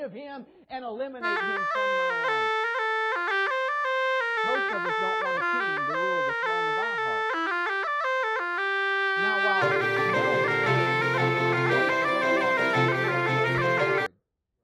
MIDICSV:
0, 0, Header, 1, 4, 480
1, 0, Start_track
1, 0, Tempo, 349447
1, 1677, Time_signature, 6, 3, 24, 8
1, 19318, End_track
2, 0, Start_track
2, 0, Title_t, "Bagpipes"
2, 0, Program_c, 0, 109
2, 1686, Note_on_c, 0, 65, 95
2, 1875, Note_off_c, 0, 65, 0
2, 1875, Note_on_c, 0, 69, 62
2, 1928, Note_off_c, 0, 69, 0
2, 1928, Note_on_c, 0, 67, 62
2, 2157, Note_off_c, 0, 67, 0
2, 2157, Note_on_c, 0, 74, 75
2, 2346, Note_off_c, 0, 74, 0
2, 2346, Note_on_c, 0, 76, 82
2, 2403, Note_off_c, 0, 76, 0
2, 2403, Note_on_c, 0, 72, 82
2, 2887, Note_off_c, 0, 72, 0
2, 2887, Note_on_c, 0, 70, 75
2, 3080, Note_off_c, 0, 70, 0
2, 3080, Note_on_c, 0, 72, 102
2, 3139, Note_off_c, 0, 72, 0
2, 3139, Note_on_c, 0, 69, 102
2, 3627, Note_off_c, 0, 69, 0
2, 3627, Note_on_c, 0, 70, 72
2, 3772, Note_off_c, 0, 70, 0
2, 3772, Note_on_c, 0, 72, 72
2, 3830, Note_off_c, 0, 72, 0
2, 3830, Note_on_c, 0, 69, 72
2, 4289, Note_off_c, 0, 69, 0
2, 4289, Note_on_c, 0, 72, 66
2, 4339, Note_off_c, 0, 72, 0
2, 4339, Note_on_c, 0, 65, 66
2, 4502, Note_off_c, 0, 65, 0
2, 4502, Note_on_c, 0, 69, 104
2, 4550, Note_off_c, 0, 69, 0
2, 4550, Note_on_c, 0, 67, 104
2, 4769, Note_off_c, 0, 67, 0
2, 4769, Note_on_c, 0, 74, 73
2, 4819, Note_off_c, 0, 74, 0
2, 4819, Note_on_c, 0, 72, 73
2, 5064, Note_off_c, 0, 72, 0
2, 5064, Note_on_c, 0, 74, 68
2, 5285, Note_off_c, 0, 74, 0
2, 5285, Note_on_c, 0, 72, 85
2, 5780, Note_off_c, 0, 72, 0
2, 5780, Note_on_c, 0, 70, 81
2, 6007, Note_off_c, 0, 70, 0
2, 6007, Note_on_c, 0, 69, 96
2, 6253, Note_off_c, 0, 69, 0
2, 6253, Note_on_c, 0, 67, 73
2, 6447, Note_off_c, 0, 67, 0
2, 6447, Note_on_c, 0, 69, 57
2, 6498, Note_off_c, 0, 69, 0
2, 6498, Note_on_c, 0, 65, 57
2, 6669, Note_off_c, 0, 65, 0
2, 6669, Note_on_c, 0, 72, 78
2, 6721, Note_off_c, 0, 72, 0
2, 6721, Note_on_c, 0, 69, 78
2, 7167, Note_off_c, 0, 69, 0
2, 7167, Note_on_c, 0, 74, 68
2, 7218, Note_on_c, 0, 72, 68
2, 7219, Note_off_c, 0, 74, 0
2, 7382, Note_off_c, 0, 72, 0
2, 7382, Note_on_c, 0, 74, 89
2, 7432, Note_off_c, 0, 74, 0
2, 7432, Note_on_c, 0, 65, 89
2, 7693, Note_off_c, 0, 65, 0
2, 7693, Note_on_c, 0, 67, 67
2, 7934, Note_off_c, 0, 67, 0
2, 7934, Note_on_c, 0, 74, 70
2, 8103, Note_off_c, 0, 74, 0
2, 8103, Note_on_c, 0, 76, 73
2, 8163, Note_off_c, 0, 76, 0
2, 8163, Note_on_c, 0, 72, 73
2, 8646, Note_off_c, 0, 72, 0
2, 8646, Note_on_c, 0, 70, 69
2, 8831, Note_off_c, 0, 70, 0
2, 8831, Note_on_c, 0, 72, 88
2, 8875, Note_off_c, 0, 72, 0
2, 8875, Note_on_c, 0, 69, 88
2, 9377, Note_off_c, 0, 69, 0
2, 9377, Note_on_c, 0, 70, 68
2, 9589, Note_off_c, 0, 70, 0
2, 9589, Note_on_c, 0, 69, 72
2, 10029, Note_off_c, 0, 69, 0
2, 10029, Note_on_c, 0, 72, 71
2, 10080, Note_off_c, 0, 72, 0
2, 10080, Note_on_c, 0, 64, 71
2, 10255, Note_off_c, 0, 64, 0
2, 10255, Note_on_c, 0, 67, 92
2, 10314, Note_off_c, 0, 67, 0
2, 10314, Note_on_c, 0, 65, 92
2, 10527, Note_off_c, 0, 65, 0
2, 10527, Note_on_c, 0, 69, 71
2, 10572, Note_off_c, 0, 69, 0
2, 10572, Note_on_c, 0, 67, 71
2, 10766, Note_off_c, 0, 67, 0
2, 10766, Note_on_c, 0, 76, 75
2, 10813, Note_off_c, 0, 76, 0
2, 10813, Note_on_c, 0, 74, 75
2, 10996, Note_off_c, 0, 74, 0
2, 10996, Note_on_c, 0, 76, 78
2, 11047, Note_off_c, 0, 76, 0
2, 11047, Note_on_c, 0, 72, 78
2, 11312, Note_off_c, 0, 72, 0
2, 11312, Note_on_c, 0, 69, 63
2, 11485, Note_off_c, 0, 69, 0
2, 11485, Note_on_c, 0, 72, 67
2, 11532, Note_off_c, 0, 72, 0
2, 11532, Note_on_c, 0, 65, 67
2, 11783, Note_off_c, 0, 65, 0
2, 11783, Note_on_c, 0, 67, 93
2, 13202, Note_off_c, 0, 67, 0
2, 13202, Note_on_c, 0, 65, 107
2, 13341, Note_off_c, 0, 65, 0
2, 13342, Note_on_c, 0, 67, 60
2, 13399, Note_off_c, 0, 67, 0
2, 13399, Note_on_c, 0, 65, 60
2, 13473, Note_off_c, 0, 65, 0
2, 13473, Note_on_c, 0, 67, 71
2, 13696, Note_off_c, 0, 67, 0
2, 13696, Note_on_c, 0, 74, 81
2, 13921, Note_off_c, 0, 74, 0
2, 13921, Note_on_c, 0, 72, 81
2, 14346, Note_off_c, 0, 72, 0
2, 14346, Note_on_c, 0, 74, 85
2, 14392, Note_off_c, 0, 74, 0
2, 14392, Note_on_c, 0, 70, 85
2, 14645, Note_off_c, 0, 70, 0
2, 14645, Note_on_c, 0, 69, 107
2, 15130, Note_off_c, 0, 69, 0
2, 15130, Note_on_c, 0, 70, 79
2, 15307, Note_off_c, 0, 70, 0
2, 15307, Note_on_c, 0, 72, 78
2, 15354, Note_off_c, 0, 72, 0
2, 15354, Note_on_c, 0, 69, 78
2, 15835, Note_off_c, 0, 69, 0
2, 15835, Note_on_c, 0, 65, 79
2, 16023, Note_off_c, 0, 65, 0
2, 16023, Note_on_c, 0, 69, 98
2, 16067, Note_off_c, 0, 69, 0
2, 16067, Note_on_c, 0, 67, 98
2, 16337, Note_off_c, 0, 67, 0
2, 16337, Note_on_c, 0, 72, 81
2, 16547, Note_off_c, 0, 72, 0
2, 16547, Note_on_c, 0, 74, 75
2, 16780, Note_off_c, 0, 74, 0
2, 16780, Note_on_c, 0, 72, 75
2, 16989, Note_off_c, 0, 72, 0
2, 16989, Note_on_c, 0, 74, 75
2, 17045, Note_off_c, 0, 74, 0
2, 17045, Note_on_c, 0, 72, 75
2, 17269, Note_off_c, 0, 72, 0
2, 17269, Note_on_c, 0, 70, 89
2, 17494, Note_off_c, 0, 70, 0
2, 17494, Note_on_c, 0, 69, 118
2, 17699, Note_off_c, 0, 69, 0
2, 17699, Note_on_c, 0, 72, 63
2, 17750, Note_off_c, 0, 72, 0
2, 17750, Note_on_c, 0, 67, 63
2, 17916, Note_off_c, 0, 67, 0
2, 17916, Note_on_c, 0, 69, 70
2, 17969, Note_off_c, 0, 69, 0
2, 17969, Note_on_c, 0, 65, 70
2, 18217, Note_off_c, 0, 65, 0
2, 18217, Note_on_c, 0, 69, 82
2, 18466, Note_off_c, 0, 69, 0
2, 18466, Note_on_c, 0, 70, 80
2, 18653, Note_off_c, 0, 70, 0
2, 18653, Note_on_c, 0, 74, 70
2, 18704, Note_off_c, 0, 74, 0
2, 18704, Note_on_c, 0, 72, 70
2, 18931, Note_off_c, 0, 72, 0
2, 18931, Note_on_c, 0, 65, 84
2, 19199, Note_off_c, 0, 65, 0
2, 19199, Note_on_c, 0, 67, 65
2, 19318, Note_off_c, 0, 67, 0
2, 19318, End_track
3, 0, Start_track
3, 0, Title_t, "Bagpipes"
3, 0, Program_c, 1, 109
3, 13207, Note_on_c, 1, 65, 64
3, 13471, Note_off_c, 1, 65, 0
3, 13471, Note_on_c, 1, 67, 74
3, 13873, Note_off_c, 1, 67, 0
3, 13873, Note_on_c, 1, 74, 64
3, 13932, Note_off_c, 1, 74, 0
3, 13932, Note_on_c, 1, 72, 64
3, 14608, Note_off_c, 1, 72, 0
3, 14608, Note_on_c, 1, 74, 75
3, 14658, Note_off_c, 1, 74, 0
3, 14658, Note_on_c, 1, 69, 75
3, 14812, Note_off_c, 1, 69, 0
3, 14812, Note_on_c, 1, 70, 61
3, 14922, Note_off_c, 1, 70, 0
3, 14922, Note_on_c, 1, 72, 78
3, 14970, Note_off_c, 1, 72, 0
3, 14970, Note_on_c, 1, 69, 78
3, 15136, Note_off_c, 1, 69, 0
3, 15136, Note_on_c, 1, 70, 67
3, 15359, Note_off_c, 1, 70, 0
3, 15359, Note_on_c, 1, 69, 76
3, 15850, Note_off_c, 1, 69, 0
3, 15850, Note_on_c, 1, 65, 71
3, 16086, Note_off_c, 1, 65, 0
3, 16086, Note_on_c, 1, 67, 67
3, 16349, Note_off_c, 1, 67, 0
3, 16349, Note_on_c, 1, 72, 74
3, 16512, Note_off_c, 1, 72, 0
3, 16512, Note_on_c, 1, 76, 73
3, 16558, Note_off_c, 1, 76, 0
3, 16558, Note_on_c, 1, 74, 73
3, 16797, Note_off_c, 1, 74, 0
3, 16797, Note_on_c, 1, 72, 77
3, 17006, Note_off_c, 1, 72, 0
3, 17006, Note_on_c, 1, 74, 79
3, 17064, Note_off_c, 1, 74, 0
3, 17064, Note_on_c, 1, 72, 79
3, 17280, Note_off_c, 1, 72, 0
3, 17280, Note_on_c, 1, 70, 79
3, 17517, Note_off_c, 1, 70, 0
3, 17517, Note_on_c, 1, 69, 77
3, 17784, Note_off_c, 1, 69, 0
3, 17784, Note_on_c, 1, 67, 68
3, 18010, Note_off_c, 1, 67, 0
3, 18010, Note_on_c, 1, 65, 71
3, 18243, Note_off_c, 1, 65, 0
3, 18243, Note_on_c, 1, 69, 67
3, 18487, Note_off_c, 1, 69, 0
3, 18487, Note_on_c, 1, 70, 78
3, 18612, Note_off_c, 1, 70, 0
3, 18612, Note_on_c, 1, 76, 46
3, 18670, Note_off_c, 1, 76, 0
3, 18670, Note_on_c, 1, 74, 46
3, 18719, Note_off_c, 1, 74, 0
3, 18719, Note_on_c, 1, 72, 75
3, 18950, Note_off_c, 1, 72, 0
3, 18950, Note_on_c, 1, 65, 68
3, 19145, Note_off_c, 1, 65, 0
3, 19145, Note_on_c, 1, 69, 77
3, 19203, Note_off_c, 1, 69, 0
3, 19203, Note_on_c, 1, 67, 77
3, 19318, Note_off_c, 1, 67, 0
3, 19318, End_track
4, 0, Start_track
4, 0, Title_t, "Bouzouki"
4, 0, Program_c, 2, 25
4, 13208, Note_on_c, 2, 46, 71
4, 13219, Note_on_c, 2, 50, 61
4, 13229, Note_on_c, 2, 62, 68
4, 13233, Note_on_c, 2, 67, 72
4, 13312, Note_off_c, 2, 67, 0
4, 13328, Note_on_c, 2, 67, 45
4, 13335, Note_off_c, 2, 46, 0
4, 13341, Note_off_c, 2, 50, 0
4, 13341, Note_off_c, 2, 62, 0
4, 13357, Note_on_c, 2, 62, 43
4, 13375, Note_on_c, 2, 50, 38
4, 13459, Note_off_c, 2, 67, 0
4, 13461, Note_off_c, 2, 50, 0
4, 13462, Note_on_c, 2, 46, 48
4, 13474, Note_off_c, 2, 62, 0
4, 13478, Note_on_c, 2, 50, 41
4, 13495, Note_on_c, 2, 62, 48
4, 13506, Note_on_c, 2, 67, 49
4, 13669, Note_off_c, 2, 46, 0
4, 13685, Note_on_c, 2, 46, 48
4, 13686, Note_off_c, 2, 50, 0
4, 13702, Note_off_c, 2, 62, 0
4, 13702, Note_on_c, 2, 50, 54
4, 13716, Note_off_c, 2, 67, 0
4, 13718, Note_on_c, 2, 62, 53
4, 13734, Note_on_c, 2, 67, 55
4, 13921, Note_off_c, 2, 46, 0
4, 13930, Note_off_c, 2, 50, 0
4, 13935, Note_on_c, 2, 46, 58
4, 13937, Note_off_c, 2, 62, 0
4, 13943, Note_on_c, 2, 50, 59
4, 13945, Note_off_c, 2, 67, 0
4, 13953, Note_on_c, 2, 62, 62
4, 13963, Note_on_c, 2, 67, 72
4, 14050, Note_off_c, 2, 67, 0
4, 14058, Note_off_c, 2, 46, 0
4, 14062, Note_off_c, 2, 50, 0
4, 14067, Note_off_c, 2, 62, 0
4, 14067, Note_on_c, 2, 67, 50
4, 14095, Note_on_c, 2, 62, 45
4, 14114, Note_on_c, 2, 50, 42
4, 14175, Note_on_c, 2, 46, 54
4, 14185, Note_off_c, 2, 50, 0
4, 14188, Note_off_c, 2, 67, 0
4, 14194, Note_off_c, 2, 62, 0
4, 14201, Note_on_c, 2, 50, 55
4, 14210, Note_on_c, 2, 62, 59
4, 14222, Note_on_c, 2, 67, 61
4, 14385, Note_off_c, 2, 46, 0
4, 14401, Note_on_c, 2, 46, 50
4, 14407, Note_off_c, 2, 50, 0
4, 14420, Note_off_c, 2, 62, 0
4, 14424, Note_on_c, 2, 50, 55
4, 14433, Note_off_c, 2, 67, 0
4, 14437, Note_on_c, 2, 62, 62
4, 14449, Note_on_c, 2, 67, 62
4, 14639, Note_off_c, 2, 46, 0
4, 14647, Note_on_c, 2, 48, 76
4, 14650, Note_off_c, 2, 50, 0
4, 14656, Note_off_c, 2, 62, 0
4, 14659, Note_on_c, 2, 53, 72
4, 14662, Note_off_c, 2, 67, 0
4, 14672, Note_on_c, 2, 57, 76
4, 14676, Note_on_c, 2, 65, 75
4, 14756, Note_off_c, 2, 65, 0
4, 14773, Note_on_c, 2, 65, 50
4, 14774, Note_off_c, 2, 48, 0
4, 14777, Note_off_c, 2, 57, 0
4, 14780, Note_off_c, 2, 53, 0
4, 14794, Note_on_c, 2, 57, 40
4, 14823, Note_on_c, 2, 53, 34
4, 14900, Note_off_c, 2, 65, 0
4, 14908, Note_on_c, 2, 48, 40
4, 14909, Note_off_c, 2, 53, 0
4, 14911, Note_off_c, 2, 57, 0
4, 14925, Note_on_c, 2, 53, 47
4, 14936, Note_on_c, 2, 57, 49
4, 14947, Note_on_c, 2, 65, 48
4, 15101, Note_off_c, 2, 48, 0
4, 15117, Note_on_c, 2, 48, 51
4, 15121, Note_off_c, 2, 53, 0
4, 15129, Note_off_c, 2, 57, 0
4, 15138, Note_on_c, 2, 53, 57
4, 15146, Note_off_c, 2, 65, 0
4, 15146, Note_on_c, 2, 57, 54
4, 15163, Note_on_c, 2, 65, 59
4, 15346, Note_off_c, 2, 48, 0
4, 15360, Note_off_c, 2, 53, 0
4, 15362, Note_on_c, 2, 48, 65
4, 15370, Note_off_c, 2, 57, 0
4, 15377, Note_on_c, 2, 53, 63
4, 15378, Note_off_c, 2, 65, 0
4, 15385, Note_on_c, 2, 57, 70
4, 15400, Note_on_c, 2, 65, 64
4, 15458, Note_off_c, 2, 65, 0
4, 15475, Note_on_c, 2, 65, 55
4, 15488, Note_off_c, 2, 57, 0
4, 15490, Note_off_c, 2, 48, 0
4, 15498, Note_off_c, 2, 53, 0
4, 15504, Note_on_c, 2, 57, 50
4, 15532, Note_on_c, 2, 53, 39
4, 15611, Note_off_c, 2, 65, 0
4, 15614, Note_on_c, 2, 48, 54
4, 15615, Note_off_c, 2, 53, 0
4, 15626, Note_off_c, 2, 57, 0
4, 15632, Note_on_c, 2, 53, 49
4, 15649, Note_on_c, 2, 57, 54
4, 15659, Note_on_c, 2, 65, 56
4, 15820, Note_off_c, 2, 48, 0
4, 15837, Note_on_c, 2, 48, 54
4, 15845, Note_off_c, 2, 53, 0
4, 15858, Note_off_c, 2, 57, 0
4, 15862, Note_on_c, 2, 53, 52
4, 15870, Note_off_c, 2, 65, 0
4, 15874, Note_on_c, 2, 57, 60
4, 15891, Note_on_c, 2, 65, 60
4, 16075, Note_off_c, 2, 48, 0
4, 16086, Note_on_c, 2, 43, 81
4, 16087, Note_off_c, 2, 53, 0
4, 16093, Note_off_c, 2, 57, 0
4, 16096, Note_on_c, 2, 55, 73
4, 16102, Note_off_c, 2, 65, 0
4, 16102, Note_on_c, 2, 60, 72
4, 16114, Note_on_c, 2, 64, 72
4, 16187, Note_off_c, 2, 64, 0
4, 16204, Note_on_c, 2, 64, 41
4, 16210, Note_off_c, 2, 60, 0
4, 16212, Note_off_c, 2, 43, 0
4, 16216, Note_off_c, 2, 55, 0
4, 16226, Note_on_c, 2, 60, 36
4, 16246, Note_on_c, 2, 55, 35
4, 16326, Note_off_c, 2, 55, 0
4, 16328, Note_on_c, 2, 43, 46
4, 16334, Note_off_c, 2, 64, 0
4, 16337, Note_off_c, 2, 60, 0
4, 16343, Note_on_c, 2, 55, 49
4, 16354, Note_on_c, 2, 60, 57
4, 16375, Note_on_c, 2, 64, 47
4, 16539, Note_off_c, 2, 43, 0
4, 16551, Note_off_c, 2, 55, 0
4, 16556, Note_on_c, 2, 43, 44
4, 16567, Note_on_c, 2, 55, 51
4, 16568, Note_off_c, 2, 60, 0
4, 16585, Note_on_c, 2, 60, 54
4, 16587, Note_off_c, 2, 64, 0
4, 16602, Note_on_c, 2, 64, 57
4, 16774, Note_off_c, 2, 43, 0
4, 16784, Note_off_c, 2, 55, 0
4, 16791, Note_on_c, 2, 43, 61
4, 16799, Note_off_c, 2, 60, 0
4, 16800, Note_on_c, 2, 55, 54
4, 16811, Note_off_c, 2, 64, 0
4, 16815, Note_on_c, 2, 60, 54
4, 16827, Note_on_c, 2, 64, 65
4, 16891, Note_off_c, 2, 64, 0
4, 16907, Note_on_c, 2, 64, 49
4, 16919, Note_off_c, 2, 60, 0
4, 16923, Note_off_c, 2, 43, 0
4, 16928, Note_off_c, 2, 55, 0
4, 16936, Note_on_c, 2, 60, 48
4, 16962, Note_on_c, 2, 55, 43
4, 17043, Note_on_c, 2, 43, 58
4, 17046, Note_off_c, 2, 64, 0
4, 17052, Note_off_c, 2, 55, 0
4, 17060, Note_off_c, 2, 60, 0
4, 17068, Note_on_c, 2, 55, 54
4, 17080, Note_on_c, 2, 60, 54
4, 17093, Note_on_c, 2, 64, 60
4, 17257, Note_off_c, 2, 43, 0
4, 17274, Note_on_c, 2, 43, 54
4, 17277, Note_off_c, 2, 55, 0
4, 17293, Note_off_c, 2, 60, 0
4, 17293, Note_on_c, 2, 55, 63
4, 17306, Note_off_c, 2, 64, 0
4, 17309, Note_on_c, 2, 60, 51
4, 17323, Note_on_c, 2, 64, 64
4, 17507, Note_off_c, 2, 43, 0
4, 17512, Note_on_c, 2, 48, 72
4, 17521, Note_off_c, 2, 55, 0
4, 17528, Note_on_c, 2, 53, 73
4, 17530, Note_off_c, 2, 60, 0
4, 17537, Note_off_c, 2, 64, 0
4, 17538, Note_on_c, 2, 57, 72
4, 17548, Note_on_c, 2, 65, 72
4, 17625, Note_off_c, 2, 65, 0
4, 17642, Note_on_c, 2, 65, 45
4, 17644, Note_off_c, 2, 48, 0
4, 17650, Note_off_c, 2, 57, 0
4, 17651, Note_off_c, 2, 53, 0
4, 17667, Note_on_c, 2, 57, 41
4, 17687, Note_on_c, 2, 53, 35
4, 17772, Note_off_c, 2, 65, 0
4, 17779, Note_on_c, 2, 48, 43
4, 17781, Note_off_c, 2, 53, 0
4, 17785, Note_off_c, 2, 57, 0
4, 17798, Note_on_c, 2, 53, 54
4, 17813, Note_on_c, 2, 57, 42
4, 17830, Note_on_c, 2, 65, 47
4, 17989, Note_off_c, 2, 48, 0
4, 18005, Note_off_c, 2, 53, 0
4, 18006, Note_on_c, 2, 48, 48
4, 18021, Note_on_c, 2, 53, 53
4, 18025, Note_off_c, 2, 57, 0
4, 18034, Note_off_c, 2, 65, 0
4, 18040, Note_on_c, 2, 57, 51
4, 18052, Note_on_c, 2, 65, 53
4, 18222, Note_off_c, 2, 48, 0
4, 18235, Note_off_c, 2, 53, 0
4, 18238, Note_on_c, 2, 48, 58
4, 18245, Note_off_c, 2, 57, 0
4, 18251, Note_on_c, 2, 53, 58
4, 18253, Note_off_c, 2, 65, 0
4, 18262, Note_on_c, 2, 57, 52
4, 18270, Note_on_c, 2, 65, 60
4, 18343, Note_off_c, 2, 65, 0
4, 18359, Note_on_c, 2, 65, 52
4, 18366, Note_off_c, 2, 48, 0
4, 18368, Note_off_c, 2, 57, 0
4, 18372, Note_off_c, 2, 53, 0
4, 18385, Note_on_c, 2, 57, 45
4, 18405, Note_on_c, 2, 53, 39
4, 18480, Note_off_c, 2, 53, 0
4, 18482, Note_on_c, 2, 48, 53
4, 18491, Note_off_c, 2, 65, 0
4, 18493, Note_off_c, 2, 57, 0
4, 18496, Note_on_c, 2, 53, 54
4, 18510, Note_on_c, 2, 57, 51
4, 18531, Note_on_c, 2, 65, 53
4, 18698, Note_off_c, 2, 48, 0
4, 18715, Note_on_c, 2, 48, 50
4, 18717, Note_off_c, 2, 53, 0
4, 18733, Note_off_c, 2, 57, 0
4, 18734, Note_on_c, 2, 53, 58
4, 18744, Note_off_c, 2, 65, 0
4, 18753, Note_on_c, 2, 57, 57
4, 18759, Note_on_c, 2, 65, 63
4, 18939, Note_off_c, 2, 48, 0
4, 18944, Note_on_c, 2, 46, 66
4, 18948, Note_off_c, 2, 53, 0
4, 18953, Note_on_c, 2, 50, 76
4, 18960, Note_off_c, 2, 57, 0
4, 18966, Note_on_c, 2, 62, 72
4, 18969, Note_off_c, 2, 65, 0
4, 18975, Note_on_c, 2, 67, 70
4, 19053, Note_off_c, 2, 67, 0
4, 19069, Note_on_c, 2, 67, 46
4, 19079, Note_off_c, 2, 46, 0
4, 19083, Note_off_c, 2, 50, 0
4, 19083, Note_off_c, 2, 62, 0
4, 19099, Note_on_c, 2, 62, 44
4, 19124, Note_on_c, 2, 50, 33
4, 19196, Note_off_c, 2, 50, 0
4, 19196, Note_on_c, 2, 46, 45
4, 19205, Note_off_c, 2, 67, 0
4, 19212, Note_on_c, 2, 50, 44
4, 19217, Note_off_c, 2, 62, 0
4, 19234, Note_on_c, 2, 62, 47
4, 19242, Note_on_c, 2, 67, 47
4, 19318, Note_off_c, 2, 46, 0
4, 19318, Note_off_c, 2, 50, 0
4, 19318, Note_off_c, 2, 62, 0
4, 19318, Note_off_c, 2, 67, 0
4, 19318, End_track
0, 0, End_of_file